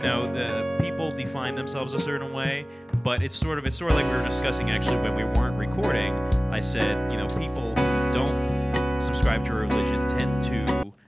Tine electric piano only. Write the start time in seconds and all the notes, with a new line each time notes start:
3.90 B1
4.62 B1
5.35 B1
6.32 B1
7.76 C#2
8.49 C#2
9.23 C#2
10.19 C#2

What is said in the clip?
know the people define themselves a certain way, but it's sort of it's sort of like we were discussing actually when we weren't recording. I said you know people who don't subscribe to a religion tend to